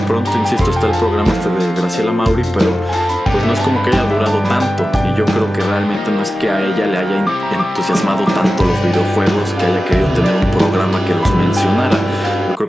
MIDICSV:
0, 0, Header, 1, 7, 480
1, 0, Start_track
1, 0, Tempo, 666667
1, 431, Time_signature, 4, 2, 24, 8
1, 9040, End_track
2, 0, Start_track
2, 0, Title_t, "Grand piano"
2, 0, Program_c, 0, 0
2, 198, Note_on_c, 0, 82, 105
2, 306, Note_off_c, 0, 82, 0
2, 325, Note_on_c, 0, 79, 95
2, 410, Note_on_c, 0, 83, 68
2, 430, Note_off_c, 0, 79, 0
2, 438, Note_off_c, 0, 83, 0
2, 443, Note_on_c, 0, 84, 91
2, 549, Note_off_c, 0, 84, 0
2, 551, Note_on_c, 0, 79, 97
2, 640, Note_on_c, 0, 80, 69
2, 662, Note_off_c, 0, 79, 0
2, 669, Note_off_c, 0, 80, 0
2, 674, Note_on_c, 0, 81, 92
2, 1139, Note_off_c, 0, 81, 0
2, 2079, Note_on_c, 0, 80, 78
2, 2109, Note_off_c, 0, 80, 0
2, 2111, Note_on_c, 0, 81, 109
2, 2224, Note_off_c, 0, 81, 0
2, 2225, Note_on_c, 0, 83, 89
2, 2341, Note_off_c, 0, 83, 0
2, 2346, Note_on_c, 0, 79, 98
2, 2462, Note_off_c, 0, 79, 0
2, 2468, Note_on_c, 0, 76, 93
2, 2565, Note_on_c, 0, 80, 69
2, 2583, Note_off_c, 0, 76, 0
2, 2594, Note_off_c, 0, 80, 0
2, 2596, Note_on_c, 0, 81, 94
2, 2705, Note_on_c, 0, 83, 92
2, 2707, Note_off_c, 0, 81, 0
2, 2821, Note_off_c, 0, 83, 0
2, 2827, Note_on_c, 0, 79, 96
2, 2943, Note_off_c, 0, 79, 0
2, 2951, Note_on_c, 0, 76, 98
2, 3065, Note_off_c, 0, 76, 0
2, 3074, Note_on_c, 0, 81, 96
2, 3186, Note_off_c, 0, 81, 0
2, 3199, Note_on_c, 0, 83, 84
2, 3309, Note_off_c, 0, 83, 0
2, 3323, Note_on_c, 0, 79, 92
2, 3431, Note_off_c, 0, 79, 0
2, 3442, Note_on_c, 0, 76, 94
2, 3550, Note_off_c, 0, 76, 0
2, 3553, Note_on_c, 0, 74, 87
2, 3561, Note_on_c, 0, 79, 106
2, 4966, Note_off_c, 0, 74, 0
2, 4970, Note_off_c, 0, 79, 0
2, 5233, Note_on_c, 0, 86, 110
2, 5345, Note_off_c, 0, 86, 0
2, 5349, Note_on_c, 0, 82, 97
2, 5437, Note_on_c, 0, 85, 68
2, 5463, Note_off_c, 0, 82, 0
2, 5467, Note_off_c, 0, 85, 0
2, 5469, Note_on_c, 0, 86, 105
2, 5583, Note_off_c, 0, 86, 0
2, 5590, Note_on_c, 0, 82, 98
2, 5680, Note_on_c, 0, 85, 77
2, 5704, Note_off_c, 0, 82, 0
2, 5708, Note_on_c, 0, 86, 109
2, 5710, Note_off_c, 0, 85, 0
2, 5823, Note_off_c, 0, 86, 0
2, 5838, Note_on_c, 0, 82, 89
2, 5938, Note_off_c, 0, 82, 0
2, 5949, Note_on_c, 0, 82, 92
2, 5952, Note_on_c, 0, 86, 110
2, 6175, Note_off_c, 0, 82, 0
2, 6186, Note_off_c, 0, 86, 0
2, 6191, Note_on_c, 0, 83, 102
2, 6433, Note_on_c, 0, 79, 103
2, 6439, Note_off_c, 0, 83, 0
2, 6892, Note_on_c, 0, 77, 91
2, 6926, Note_off_c, 0, 79, 0
2, 7139, Note_on_c, 0, 76, 91
2, 7149, Note_off_c, 0, 77, 0
2, 7371, Note_on_c, 0, 74, 85
2, 7392, Note_off_c, 0, 76, 0
2, 7831, Note_off_c, 0, 74, 0
2, 8080, Note_on_c, 0, 83, 107
2, 8326, Note_on_c, 0, 79, 110
2, 8342, Note_off_c, 0, 83, 0
2, 8810, Note_on_c, 0, 77, 93
2, 8831, Note_off_c, 0, 79, 0
2, 9040, Note_off_c, 0, 77, 0
2, 9040, End_track
3, 0, Start_track
3, 0, Title_t, "Accordion"
3, 0, Program_c, 1, 21
3, 0, Note_on_c, 1, 71, 80
3, 0, Note_on_c, 1, 74, 71
3, 0, Note_on_c, 1, 79, 72
3, 0, Note_on_c, 1, 86, 80
3, 411, Note_off_c, 1, 79, 0
3, 412, Note_off_c, 1, 86, 0
3, 413, Note_off_c, 1, 71, 0
3, 414, Note_off_c, 1, 74, 0
3, 424, Note_on_c, 1, 84, 82
3, 428, Note_on_c, 1, 72, 77
3, 433, Note_on_c, 1, 69, 78
3, 434, Note_on_c, 1, 77, 69
3, 2332, Note_off_c, 1, 84, 0
3, 2334, Note_off_c, 1, 72, 0
3, 2336, Note_off_c, 1, 69, 0
3, 2337, Note_off_c, 1, 77, 0
3, 2350, Note_on_c, 1, 79, 78
3, 2353, Note_on_c, 1, 71, 87
3, 2353, Note_on_c, 1, 74, 76
3, 2354, Note_on_c, 1, 86, 91
3, 4256, Note_off_c, 1, 71, 0
3, 4256, Note_off_c, 1, 74, 0
3, 4256, Note_off_c, 1, 86, 0
3, 4268, Note_on_c, 1, 82, 93
3, 4275, Note_on_c, 1, 77, 70
3, 4278, Note_on_c, 1, 70, 79
3, 5222, Note_off_c, 1, 82, 0
3, 5225, Note_off_c, 1, 77, 0
3, 5227, Note_off_c, 1, 70, 0
3, 5248, Note_on_c, 1, 76, 70
3, 5248, Note_on_c, 1, 88, 86
3, 5249, Note_on_c, 1, 72, 75
3, 6163, Note_off_c, 1, 79, 0
3, 6191, Note_off_c, 1, 76, 0
3, 6191, Note_off_c, 1, 88, 0
3, 6192, Note_off_c, 1, 72, 0
3, 6199, Note_on_c, 1, 74, 75
3, 6199, Note_on_c, 1, 86, 90
3, 6203, Note_on_c, 1, 71, 80
3, 6205, Note_on_c, 1, 79, 76
3, 8093, Note_off_c, 1, 86, 0
3, 8108, Note_on_c, 1, 88, 94
3, 9040, Note_off_c, 1, 71, 0
3, 9040, Note_off_c, 1, 74, 0
3, 9040, Note_off_c, 1, 79, 0
3, 9040, Note_off_c, 1, 88, 0
3, 9040, End_track
4, 0, Start_track
4, 0, Title_t, "Steel-string acoustic guitar"
4, 0, Program_c, 2, 25
4, 0, Note_on_c, 2, 55, 60
4, 0, Note_on_c, 2, 59, 63
4, 0, Note_on_c, 2, 62, 63
4, 0, Note_on_c, 2, 67, 65
4, 172, Note_off_c, 2, 67, 0
4, 180, Note_on_c, 2, 67, 48
4, 181, Note_off_c, 2, 62, 0
4, 183, Note_off_c, 2, 55, 0
4, 186, Note_off_c, 2, 59, 0
4, 189, Note_on_c, 2, 62, 47
4, 195, Note_on_c, 2, 59, 48
4, 199, Note_on_c, 2, 55, 41
4, 413, Note_off_c, 2, 55, 0
4, 416, Note_on_c, 2, 53, 79
4, 421, Note_off_c, 2, 59, 0
4, 424, Note_on_c, 2, 60, 74
4, 425, Note_off_c, 2, 62, 0
4, 426, Note_off_c, 2, 67, 0
4, 428, Note_on_c, 2, 65, 81
4, 428, Note_on_c, 2, 69, 78
4, 895, Note_off_c, 2, 53, 0
4, 900, Note_off_c, 2, 60, 0
4, 903, Note_on_c, 2, 53, 60
4, 906, Note_off_c, 2, 65, 0
4, 909, Note_off_c, 2, 69, 0
4, 909, Note_on_c, 2, 60, 63
4, 915, Note_on_c, 2, 65, 70
4, 917, Note_on_c, 2, 69, 61
4, 1375, Note_off_c, 2, 53, 0
4, 1382, Note_off_c, 2, 60, 0
4, 1384, Note_off_c, 2, 65, 0
4, 1384, Note_on_c, 2, 53, 90
4, 1390, Note_off_c, 2, 69, 0
4, 1391, Note_on_c, 2, 60, 91
4, 1393, Note_on_c, 2, 65, 95
4, 1399, Note_on_c, 2, 69, 96
4, 1859, Note_off_c, 2, 53, 0
4, 1866, Note_off_c, 2, 60, 0
4, 1867, Note_on_c, 2, 53, 67
4, 1874, Note_off_c, 2, 65, 0
4, 1875, Note_on_c, 2, 60, 65
4, 1877, Note_off_c, 2, 69, 0
4, 1883, Note_on_c, 2, 65, 72
4, 1887, Note_on_c, 2, 69, 76
4, 2102, Note_off_c, 2, 69, 0
4, 2111, Note_off_c, 2, 53, 0
4, 2111, Note_on_c, 2, 69, 49
4, 2114, Note_off_c, 2, 60, 0
4, 2114, Note_off_c, 2, 65, 0
4, 2122, Note_on_c, 2, 65, 44
4, 2132, Note_on_c, 2, 60, 41
4, 2348, Note_on_c, 2, 43, 77
4, 2353, Note_off_c, 2, 69, 0
4, 2354, Note_off_c, 2, 60, 0
4, 2354, Note_on_c, 2, 50, 81
4, 2356, Note_on_c, 2, 55, 79
4, 2357, Note_on_c, 2, 59, 80
4, 2358, Note_off_c, 2, 65, 0
4, 2361, Note_on_c, 2, 62, 77
4, 2363, Note_on_c, 2, 67, 85
4, 2580, Note_off_c, 2, 67, 0
4, 2588, Note_off_c, 2, 62, 0
4, 2589, Note_on_c, 2, 67, 51
4, 2591, Note_off_c, 2, 43, 0
4, 2595, Note_off_c, 2, 50, 0
4, 2595, Note_off_c, 2, 55, 0
4, 2596, Note_off_c, 2, 59, 0
4, 2596, Note_on_c, 2, 62, 45
4, 2603, Note_on_c, 2, 59, 46
4, 2607, Note_on_c, 2, 55, 38
4, 2822, Note_off_c, 2, 55, 0
4, 2827, Note_off_c, 2, 59, 0
4, 2831, Note_on_c, 2, 55, 57
4, 2832, Note_off_c, 2, 67, 0
4, 2835, Note_on_c, 2, 59, 71
4, 2836, Note_off_c, 2, 62, 0
4, 2844, Note_on_c, 2, 62, 62
4, 2850, Note_on_c, 2, 67, 70
4, 3302, Note_on_c, 2, 43, 80
4, 3305, Note_on_c, 2, 50, 76
4, 3306, Note_off_c, 2, 59, 0
4, 3307, Note_off_c, 2, 55, 0
4, 3307, Note_off_c, 2, 62, 0
4, 3309, Note_on_c, 2, 55, 82
4, 3314, Note_on_c, 2, 59, 83
4, 3316, Note_off_c, 2, 67, 0
4, 3316, Note_on_c, 2, 62, 88
4, 3319, Note_on_c, 2, 67, 90
4, 3785, Note_off_c, 2, 55, 0
4, 3788, Note_on_c, 2, 55, 61
4, 3789, Note_off_c, 2, 43, 0
4, 3789, Note_off_c, 2, 59, 0
4, 3791, Note_off_c, 2, 50, 0
4, 3796, Note_off_c, 2, 62, 0
4, 3797, Note_on_c, 2, 59, 62
4, 3804, Note_off_c, 2, 67, 0
4, 3804, Note_on_c, 2, 62, 68
4, 3807, Note_on_c, 2, 67, 69
4, 4030, Note_off_c, 2, 67, 0
4, 4032, Note_off_c, 2, 55, 0
4, 4037, Note_off_c, 2, 59, 0
4, 4039, Note_on_c, 2, 67, 53
4, 4040, Note_off_c, 2, 62, 0
4, 4049, Note_on_c, 2, 62, 48
4, 4056, Note_on_c, 2, 59, 44
4, 4061, Note_on_c, 2, 55, 41
4, 4273, Note_on_c, 2, 51, 96
4, 4275, Note_off_c, 2, 55, 0
4, 4277, Note_off_c, 2, 59, 0
4, 4277, Note_on_c, 2, 53, 86
4, 4278, Note_off_c, 2, 67, 0
4, 4280, Note_off_c, 2, 62, 0
4, 4280, Note_on_c, 2, 58, 96
4, 4283, Note_on_c, 2, 63, 97
4, 4288, Note_on_c, 2, 67, 101
4, 4509, Note_off_c, 2, 67, 0
4, 4514, Note_off_c, 2, 51, 0
4, 4517, Note_off_c, 2, 53, 0
4, 4517, Note_on_c, 2, 67, 59
4, 4518, Note_off_c, 2, 58, 0
4, 4520, Note_off_c, 2, 63, 0
4, 4528, Note_on_c, 2, 63, 51
4, 4535, Note_on_c, 2, 58, 49
4, 4751, Note_off_c, 2, 58, 0
4, 4751, Note_on_c, 2, 53, 64
4, 4757, Note_off_c, 2, 63, 0
4, 4757, Note_off_c, 2, 67, 0
4, 4759, Note_on_c, 2, 58, 70
4, 4766, Note_on_c, 2, 63, 69
4, 4774, Note_on_c, 2, 67, 73
4, 5233, Note_off_c, 2, 53, 0
4, 5234, Note_on_c, 2, 48, 76
4, 5237, Note_off_c, 2, 58, 0
4, 5239, Note_off_c, 2, 67, 0
4, 5241, Note_off_c, 2, 63, 0
4, 5241, Note_on_c, 2, 55, 90
4, 5244, Note_on_c, 2, 64, 93
4, 5245, Note_on_c, 2, 60, 84
4, 5248, Note_on_c, 2, 67, 96
4, 5711, Note_off_c, 2, 55, 0
4, 5714, Note_off_c, 2, 48, 0
4, 5717, Note_off_c, 2, 60, 0
4, 5719, Note_off_c, 2, 64, 0
4, 5719, Note_on_c, 2, 55, 62
4, 5721, Note_off_c, 2, 67, 0
4, 5725, Note_on_c, 2, 60, 62
4, 5732, Note_on_c, 2, 64, 67
4, 5738, Note_on_c, 2, 67, 69
4, 5951, Note_off_c, 2, 67, 0
4, 5957, Note_off_c, 2, 55, 0
4, 5959, Note_on_c, 2, 67, 53
4, 5960, Note_off_c, 2, 60, 0
4, 5960, Note_off_c, 2, 64, 0
4, 5969, Note_on_c, 2, 64, 42
4, 5976, Note_on_c, 2, 60, 43
4, 6194, Note_on_c, 2, 43, 78
4, 6195, Note_on_c, 2, 50, 77
4, 6196, Note_off_c, 2, 60, 0
4, 6197, Note_off_c, 2, 67, 0
4, 6199, Note_off_c, 2, 64, 0
4, 6199, Note_on_c, 2, 59, 88
4, 6201, Note_on_c, 2, 55, 81
4, 6202, Note_on_c, 2, 62, 86
4, 6204, Note_on_c, 2, 67, 90
4, 6422, Note_off_c, 2, 67, 0
4, 6430, Note_on_c, 2, 67, 54
4, 6433, Note_off_c, 2, 62, 0
4, 6434, Note_off_c, 2, 43, 0
4, 6434, Note_off_c, 2, 50, 0
4, 6436, Note_off_c, 2, 59, 0
4, 6437, Note_off_c, 2, 55, 0
4, 6441, Note_on_c, 2, 62, 59
4, 6446, Note_on_c, 2, 59, 47
4, 6453, Note_on_c, 2, 55, 46
4, 6670, Note_off_c, 2, 55, 0
4, 6672, Note_off_c, 2, 67, 0
4, 6676, Note_off_c, 2, 59, 0
4, 6677, Note_off_c, 2, 62, 0
4, 6678, Note_on_c, 2, 55, 60
4, 6685, Note_on_c, 2, 59, 70
4, 6691, Note_on_c, 2, 62, 62
4, 6695, Note_on_c, 2, 67, 70
4, 6902, Note_off_c, 2, 67, 0
4, 6907, Note_off_c, 2, 62, 0
4, 6911, Note_on_c, 2, 67, 47
4, 6915, Note_off_c, 2, 55, 0
4, 6915, Note_on_c, 2, 62, 53
4, 6918, Note_off_c, 2, 59, 0
4, 6926, Note_on_c, 2, 59, 47
4, 6930, Note_on_c, 2, 55, 43
4, 7382, Note_off_c, 2, 67, 0
4, 7385, Note_on_c, 2, 67, 50
4, 7389, Note_off_c, 2, 59, 0
4, 7390, Note_off_c, 2, 62, 0
4, 7392, Note_on_c, 2, 62, 54
4, 7397, Note_on_c, 2, 59, 48
4, 7399, Note_off_c, 2, 55, 0
4, 7402, Note_on_c, 2, 55, 44
4, 7607, Note_off_c, 2, 55, 0
4, 7616, Note_off_c, 2, 59, 0
4, 7616, Note_on_c, 2, 55, 63
4, 7625, Note_on_c, 2, 59, 60
4, 7626, Note_off_c, 2, 62, 0
4, 7627, Note_off_c, 2, 67, 0
4, 7635, Note_on_c, 2, 62, 69
4, 7638, Note_on_c, 2, 67, 69
4, 8098, Note_off_c, 2, 59, 0
4, 8098, Note_on_c, 2, 43, 76
4, 8099, Note_on_c, 2, 50, 82
4, 8102, Note_off_c, 2, 55, 0
4, 8104, Note_on_c, 2, 55, 86
4, 8105, Note_off_c, 2, 62, 0
4, 8107, Note_off_c, 2, 67, 0
4, 8107, Note_on_c, 2, 59, 91
4, 8107, Note_on_c, 2, 62, 85
4, 8110, Note_on_c, 2, 67, 83
4, 8324, Note_off_c, 2, 67, 0
4, 8333, Note_on_c, 2, 67, 54
4, 8334, Note_off_c, 2, 62, 0
4, 8337, Note_off_c, 2, 59, 0
4, 8343, Note_off_c, 2, 43, 0
4, 8343, Note_off_c, 2, 50, 0
4, 8343, Note_on_c, 2, 62, 50
4, 8345, Note_on_c, 2, 59, 51
4, 8346, Note_off_c, 2, 55, 0
4, 8354, Note_on_c, 2, 55, 44
4, 8559, Note_off_c, 2, 55, 0
4, 8567, Note_on_c, 2, 55, 64
4, 8570, Note_off_c, 2, 59, 0
4, 8576, Note_off_c, 2, 62, 0
4, 8579, Note_on_c, 2, 59, 61
4, 8580, Note_off_c, 2, 67, 0
4, 8584, Note_on_c, 2, 62, 71
4, 8590, Note_on_c, 2, 67, 68
4, 8802, Note_off_c, 2, 67, 0
4, 8809, Note_off_c, 2, 62, 0
4, 8811, Note_on_c, 2, 67, 52
4, 8815, Note_off_c, 2, 59, 0
4, 8817, Note_off_c, 2, 55, 0
4, 8818, Note_on_c, 2, 62, 52
4, 8824, Note_on_c, 2, 59, 46
4, 8834, Note_on_c, 2, 55, 42
4, 9040, Note_off_c, 2, 55, 0
4, 9040, Note_off_c, 2, 59, 0
4, 9040, Note_off_c, 2, 62, 0
4, 9040, Note_off_c, 2, 67, 0
4, 9040, End_track
5, 0, Start_track
5, 0, Title_t, "Overdriven electric guitar"
5, 0, Program_c, 3, 29
5, 0, Note_on_c, 3, 43, 85
5, 0, Note_on_c, 3, 50, 91
5, 0, Note_on_c, 3, 55, 85
5, 0, Note_on_c, 3, 59, 95
5, 0, Note_on_c, 3, 62, 86
5, 0, Note_on_c, 3, 67, 89
5, 172, Note_off_c, 3, 43, 0
5, 174, Note_off_c, 3, 67, 0
5, 177, Note_off_c, 3, 50, 0
5, 179, Note_off_c, 3, 55, 0
5, 181, Note_off_c, 3, 59, 0
5, 181, Note_off_c, 3, 62, 0
5, 204, Note_on_c, 3, 50, 70
5, 210, Note_on_c, 3, 43, 70
5, 423, Note_off_c, 3, 50, 0
5, 426, Note_off_c, 3, 43, 0
5, 2129, Note_on_c, 3, 53, 64
5, 2348, Note_off_c, 3, 53, 0
5, 4052, Note_on_c, 3, 50, 78
5, 4055, Note_on_c, 3, 43, 75
5, 4269, Note_off_c, 3, 50, 0
5, 4271, Note_off_c, 3, 43, 0
5, 4277, Note_on_c, 3, 55, 91
5, 5221, Note_off_c, 3, 55, 0
5, 9040, End_track
6, 0, Start_track
6, 0, Title_t, "Fingered electric bass"
6, 0, Program_c, 4, 33
6, 0, Note_on_c, 4, 43, 91
6, 347, Note_off_c, 4, 43, 0
6, 428, Note_on_c, 4, 41, 102
6, 911, Note_on_c, 4, 53, 90
6, 922, Note_off_c, 4, 41, 0
6, 1553, Note_off_c, 4, 53, 0
6, 1628, Note_on_c, 4, 41, 97
6, 2272, Note_off_c, 4, 41, 0
6, 2350, Note_on_c, 4, 43, 98
6, 2780, Note_off_c, 4, 43, 0
6, 2831, Note_on_c, 4, 43, 93
6, 3474, Note_off_c, 4, 43, 0
6, 3555, Note_on_c, 4, 43, 91
6, 4196, Note_off_c, 4, 43, 0
6, 6195, Note_on_c, 4, 43, 97
6, 7047, Note_off_c, 4, 43, 0
6, 7147, Note_on_c, 4, 38, 104
6, 7362, Note_off_c, 4, 38, 0
6, 7504, Note_on_c, 4, 43, 87
6, 8039, Note_off_c, 4, 43, 0
6, 8102, Note_on_c, 4, 43, 96
6, 8957, Note_off_c, 4, 43, 0
6, 9040, End_track
7, 0, Start_track
7, 0, Title_t, "Drums"
7, 186, Note_on_c, 9, 42, 70
7, 258, Note_off_c, 9, 42, 0
7, 428, Note_on_c, 9, 36, 107
7, 429, Note_on_c, 9, 42, 69
7, 500, Note_off_c, 9, 36, 0
7, 501, Note_off_c, 9, 42, 0
7, 672, Note_on_c, 9, 42, 72
7, 744, Note_off_c, 9, 42, 0
7, 903, Note_on_c, 9, 54, 87
7, 910, Note_on_c, 9, 36, 80
7, 915, Note_on_c, 9, 42, 65
7, 922, Note_on_c, 9, 38, 107
7, 975, Note_off_c, 9, 54, 0
7, 982, Note_off_c, 9, 36, 0
7, 987, Note_off_c, 9, 42, 0
7, 994, Note_off_c, 9, 38, 0
7, 1154, Note_on_c, 9, 42, 70
7, 1226, Note_off_c, 9, 42, 0
7, 1268, Note_on_c, 9, 42, 70
7, 1340, Note_off_c, 9, 42, 0
7, 1389, Note_on_c, 9, 42, 67
7, 1461, Note_off_c, 9, 42, 0
7, 1626, Note_on_c, 9, 42, 68
7, 1628, Note_on_c, 9, 36, 89
7, 1698, Note_off_c, 9, 42, 0
7, 1700, Note_off_c, 9, 36, 0
7, 1752, Note_on_c, 9, 42, 68
7, 1824, Note_off_c, 9, 42, 0
7, 1864, Note_on_c, 9, 54, 88
7, 1870, Note_on_c, 9, 42, 68
7, 1877, Note_on_c, 9, 38, 112
7, 1936, Note_off_c, 9, 54, 0
7, 1942, Note_off_c, 9, 42, 0
7, 1949, Note_off_c, 9, 38, 0
7, 2107, Note_on_c, 9, 42, 71
7, 2179, Note_off_c, 9, 42, 0
7, 2226, Note_on_c, 9, 42, 64
7, 2298, Note_off_c, 9, 42, 0
7, 2347, Note_on_c, 9, 49, 93
7, 2349, Note_on_c, 9, 36, 106
7, 2419, Note_off_c, 9, 49, 0
7, 2421, Note_off_c, 9, 36, 0
7, 2589, Note_on_c, 9, 42, 71
7, 2661, Note_off_c, 9, 42, 0
7, 2822, Note_on_c, 9, 42, 65
7, 2829, Note_on_c, 9, 36, 78
7, 2829, Note_on_c, 9, 38, 99
7, 2831, Note_on_c, 9, 54, 89
7, 2894, Note_off_c, 9, 42, 0
7, 2901, Note_off_c, 9, 36, 0
7, 2901, Note_off_c, 9, 38, 0
7, 2903, Note_off_c, 9, 54, 0
7, 3065, Note_on_c, 9, 42, 71
7, 3137, Note_off_c, 9, 42, 0
7, 3194, Note_on_c, 9, 38, 32
7, 3266, Note_off_c, 9, 38, 0
7, 3312, Note_on_c, 9, 42, 74
7, 3384, Note_off_c, 9, 42, 0
7, 3552, Note_on_c, 9, 42, 77
7, 3554, Note_on_c, 9, 36, 90
7, 3624, Note_off_c, 9, 42, 0
7, 3626, Note_off_c, 9, 36, 0
7, 3793, Note_on_c, 9, 42, 78
7, 3794, Note_on_c, 9, 54, 105
7, 3801, Note_on_c, 9, 38, 107
7, 3865, Note_off_c, 9, 42, 0
7, 3866, Note_off_c, 9, 54, 0
7, 3873, Note_off_c, 9, 38, 0
7, 4034, Note_on_c, 9, 42, 72
7, 4106, Note_off_c, 9, 42, 0
7, 5723, Note_on_c, 9, 38, 65
7, 5795, Note_off_c, 9, 38, 0
7, 5959, Note_on_c, 9, 38, 89
7, 6031, Note_off_c, 9, 38, 0
7, 6080, Note_on_c, 9, 38, 88
7, 6152, Note_off_c, 9, 38, 0
7, 6195, Note_on_c, 9, 36, 112
7, 6197, Note_on_c, 9, 49, 111
7, 6267, Note_off_c, 9, 36, 0
7, 6269, Note_off_c, 9, 49, 0
7, 6433, Note_on_c, 9, 51, 78
7, 6505, Note_off_c, 9, 51, 0
7, 6670, Note_on_c, 9, 54, 107
7, 6671, Note_on_c, 9, 51, 102
7, 6678, Note_on_c, 9, 38, 106
7, 6742, Note_off_c, 9, 54, 0
7, 6743, Note_off_c, 9, 51, 0
7, 6750, Note_off_c, 9, 38, 0
7, 6907, Note_on_c, 9, 51, 85
7, 6912, Note_on_c, 9, 54, 79
7, 6979, Note_off_c, 9, 51, 0
7, 6984, Note_off_c, 9, 54, 0
7, 7147, Note_on_c, 9, 36, 118
7, 7147, Note_on_c, 9, 51, 115
7, 7151, Note_on_c, 9, 54, 80
7, 7219, Note_off_c, 9, 36, 0
7, 7219, Note_off_c, 9, 51, 0
7, 7223, Note_off_c, 9, 54, 0
7, 7384, Note_on_c, 9, 51, 83
7, 7390, Note_on_c, 9, 54, 77
7, 7456, Note_off_c, 9, 51, 0
7, 7462, Note_off_c, 9, 54, 0
7, 7505, Note_on_c, 9, 36, 87
7, 7577, Note_off_c, 9, 36, 0
7, 7626, Note_on_c, 9, 51, 118
7, 7629, Note_on_c, 9, 54, 100
7, 7633, Note_on_c, 9, 38, 119
7, 7698, Note_off_c, 9, 51, 0
7, 7701, Note_off_c, 9, 54, 0
7, 7705, Note_off_c, 9, 38, 0
7, 7865, Note_on_c, 9, 51, 83
7, 7873, Note_on_c, 9, 54, 77
7, 7937, Note_off_c, 9, 51, 0
7, 7945, Note_off_c, 9, 54, 0
7, 8100, Note_on_c, 9, 36, 115
7, 8100, Note_on_c, 9, 51, 107
7, 8172, Note_off_c, 9, 36, 0
7, 8172, Note_off_c, 9, 51, 0
7, 8335, Note_on_c, 9, 51, 76
7, 8407, Note_off_c, 9, 51, 0
7, 8579, Note_on_c, 9, 51, 98
7, 8579, Note_on_c, 9, 54, 97
7, 8586, Note_on_c, 9, 38, 113
7, 8651, Note_off_c, 9, 51, 0
7, 8651, Note_off_c, 9, 54, 0
7, 8658, Note_off_c, 9, 38, 0
7, 8818, Note_on_c, 9, 51, 84
7, 8821, Note_on_c, 9, 54, 76
7, 8890, Note_off_c, 9, 51, 0
7, 8893, Note_off_c, 9, 54, 0
7, 9040, End_track
0, 0, End_of_file